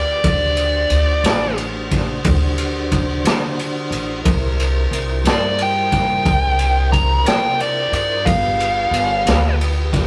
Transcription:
Already playing: upright bass D2, tonewheel organ G4 B4 F5, lead electric guitar D5
0.24 upright bass D2, tonewheel organ D4 F#4 C5, kick, ride
0.28 lead electric guitar D5
0.57 ride
0.90 upright bass D2, ride
1.24 upright bass A1, snare, ride
1.58 ride
1.91 kick, snare, ride
2.24 upright bass D2, kick, ride
2.58 ride
2.92 kick, ride
3.25 upright bass D3, snare, ride
3.59 ride
3.91 upright bass A1, ride
4.24 upright bass C2, tonewheel organ E4 A#4 C5, kick, ride
4.60 ride
4.91 upright bass C2, ride
5.25 upright bass G2, snare, ride
5.30 lead electric guitar D5
5.58 lead electric guitar G5, ride
5.92 lead electric guitar G5, kick, snare, ride
6.25 upright bass C2, kick, ride
6.59 ride
6.92 lead electric guitar A#5, kick, ride
7.25 upright bass C3, lead electric guitar G5, snare, ride
7.60 lead electric guitar D5, ride
7.92 upright bass G2, lead electric guitar D5, ride
8.23 upright bass G1, tonewheel organ F4 G4 B4, lead electric guitar F5, kick, ride
8.60 ride
8.91 upright bass G1, ride
9.26 upright bass D2, snare, ride
9.61 ride
9.93 kick, snare, ride

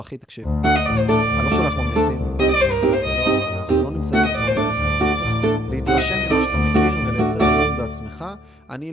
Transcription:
0.44 double bass D2
0.64 nylon-string guitar A3 D4 F#4, violin F#5
0.76 violin D#5
0.86 double bass A1, violin D5
0.98 violin C5
1.08 nylon-string guitar A3 D4 A4, violin D5
1.30 double bass D2
1.51 nylon-string guitar A3 D4 F#4
1.74 double bass D2
1.95 nylon-string guitar A3 D4 A4
2.17 double bass C2
2.39 nylon-string guitar C4 D#4 G4, violin D#5
2.51 violin D5
2.61 double bass G2, violin C5
2.72 violin A#4
2.82 nylon-string guitar C4 D#4 G4
2.93 violin C5
3.04 double bass C2, violin D#5
3.26 double bass G2, nylon-string guitar C4 D#4 G4
3.49 double bass F#2
3.69 double bass D#2, nylon-string guitar C4 D#4 G4
3.91 double bass D2
4.13 nylon-string guitar A3 D4 F#4, violin F#5
4.25 violin D#5
4.35 double bass A1, violin D5
4.47 violin C5
4.56 nylon-string guitar A3 D4 A4, violin D5
4.78 double bass D2
5.00 nylon-string guitar A3 D4 F#4
5.22 double bass A1
5.43 nylon-string guitar A3 D4 A4
5.66 double bass C2
5.86 nylon-string guitar C4 D#4 G4, violin F#5
5.98 violin D#5
6.10 double bass C2
6.30 nylon-string guitar C4 D#4 A4, violin D5
6.53 double bass D2
6.74 nylon-string guitar A3 D4 F#4
6.97 double bass A1
7.18 nylon-string guitar A3 D4 F#4
7.39 double bass D2, nylon-string guitar A3 D4 F#4, violin D5

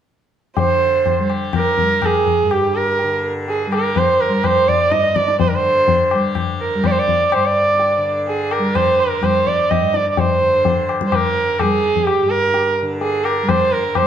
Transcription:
0.57 tanpura D3, sarangi C5, tabla tin, tabla ge
1.06 tabla tin, tabla ge
1.19 tanpura G3
1.30 tabla na
1.53 tabla na, tabla ge
1.57 sarangi A#4
1.78 tanpura G3, tabla ge
2.02 sarangi G#4, tabla na, tabla ge
2.27 tabla ge
2.43 tanpura G2
2.51 sarangi G4, tabla na
2.76 sarangi A#4
2.99 tabla tin
3.04 tanpura D3
3.48 sarangi G#4, tabla tin
3.67 tanpura G3
3.72 sarangi A#4, tabla na
3.96 sarangi C5, tabla na, tabla ge
4.21 sarangi A#4
4.29 tanpura G3
4.44 sarangi C5, tabla na, tabla ge
4.68 sarangi D5, tabla ge
4.90 tanpura G2, sarangi D#5, tabla te
5.04 tabla te
5.16 sarangi D5, tabla ke
5.28 tabla te
5.40 sarangi C5, tabla tin, tabla ge
5.48 tanpura D3, sarangi A#4
5.55 sarangi C5
5.88 tabla tin, tabla ge
6.11 tanpura G3, tabla na
6.35 tabla na, tabla ge
6.61 sarangi A#4
6.75 tanpura G3
6.84 sarangi D5, tabla na, tabla ge
6.91 sarangi C5
6.99 sarangi D5
7.08 tabla ge
7.29 sarangi D5, tabla na
7.34 tanpura G2, sarangi C5
7.45 sarangi D5
7.80 tabla tin
7.98 tanpura D3
8.28 sarangi G#4, tabla tin
8.51 sarangi A#4, tabla na
8.59 tanpura G3
8.75 sarangi C5, tabla na, tabla ge
9.00 sarangi A#4
9.21 tanpura G3, tabla na, tabla ge
9.25 sarangi C5
9.47 sarangi D5, tabla ge
9.70 sarangi D#5, tabla na, tabla ge
9.80 tanpura G2
9.94 sarangi D5, tabla te
10.12 sarangi D5
10.17 sarangi C5, tabla tin, tabla ge
10.41 tanpura D3
10.65 tabla tin, tabla ge
10.89 tabla na
11.01 tanpura G3, tabla ke
11.07 sarangi C5
11.12 sarangi A#4, tabla na, tabla ge
11.59 tanpura G3, sarangi G#4, tabla na, tabla ge
11.84 tabla te
11.96 tabla ge
12.07 sarangi G4, tabla na
12.22 tanpura G2
12.30 sarangi A#4
12.54 tabla tin
12.82 tanpura D3
13.01 sarangi G#4, tabla tin
13.25 sarangi A#4, tabla na
13.43 tanpura G3
13.49 sarangi C5, tabla na, tabla ge
13.72 sarangi A#4
13.95 sarangi C5, tabla na, tabla ge
14.02 tanpura G3

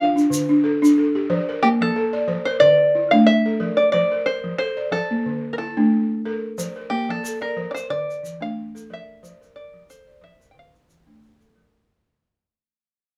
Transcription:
Already playing: balafon D4
0.00 balafon F4, five-string banjo F5
0.16 balafon D4, shaker
0.30 balafon D3, shaker
0.49 balafon D4
0.64 balafon A4
0.82 balafon D4, shaker
0.98 balafon A4
1.15 balafon G4
1.30 balafon F3 C5
1.49 balafon A#4
1.63 balafon A#3, five-string banjo G4
1.81 balafon F3, five-string banjo A4
1.96 balafon A4
2.13 balafon D5
2.28 balafon F3 C5
2.45 balafon A#4, five-string banjo C5
2.60 balafon D3, five-string banjo D5
2.95 balafon E4
3.11 balafon A3 D4, five-string banjo F5
3.27 five-string banjo E5
3.46 balafon A4
3.60 balafon F3 A#4
3.77 five-string banjo D5
3.92 balafon F3 C5, five-string banjo D5
4.12 balafon A#4
4.26 balafon A#4, five-string banjo C5
4.44 balafon F3
4.58 balafon A4, five-string banjo C5
4.77 balafon D5
4.92 balafon F3 C5, five-string banjo A4
5.11 balafon A#3
5.26 balafon D3
5.53 five-string banjo A#4
5.58 balafon E4, five-string banjo A4
5.77 balafon A3 D4
6.25 balafon A4 A#4
6.58 balafon F3 C5, shaker
6.76 balafon A#4
6.90 balafon A#3, five-string banjo G4
7.09 balafon F3, five-string banjo A4
7.23 balafon A4, shaker
7.41 five-string banjo A#4, balafon D5
7.57 balafon F3 C5
7.71 five-string banjo C5 D5
7.76 balafon A#4, shaker
7.90 balafon D3, five-string banjo D5
8.11 shaker
8.23 balafon E3, shaker
8.41 balafon A3 D4, five-string banjo F5
8.75 balafon A4, shaker
8.90 balafon F3 A#4, five-string banjo E5
9.23 balafon F3 C5, shaker
9.41 balafon A#4, shaker
9.56 balafon A#4, five-string banjo D5
9.74 balafon F3
9.89 balafon A4, five-string banjo C5, shaker
10.07 balafon D5
10.21 balafon F3 C5, five-string banjo E5
10.40 balafon A#4, shaker
10.51 balafon D3, five-string banjo G5
10.59 five-string banjo F5
10.75 shaker
10.88 balafon E3, shaker
11.06 balafon A3 D4
11.23 shaker
11.40 balafon A4, shaker
11.56 balafon F3 A#4

